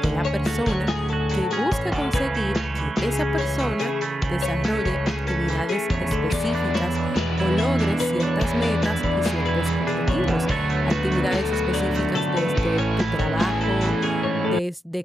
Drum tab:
HH |xxxxxxxxxx|xxxxxxxxxx|xxxxxxxxxx|xxxxxxxxxx|
SD |--ooo--o--|--o-o-----|--o-oo----|--o-o--o--|
BD |o--o----oo|o---------|o--o----oo|o---------|

HH |xxxxxxxxxx|xxxxxxxxxx|xxxxxxxx--|
SD |-oo-o-----|--o-oo----|--o-o-----|
BD |o--o----oo|o---------|o--o------|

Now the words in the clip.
de la persona que busca conseguir que esa persona desarrolle actividades específicas o logre ciertas metas y ciertos objetivos, actividades específicas desde tu trabajo, desde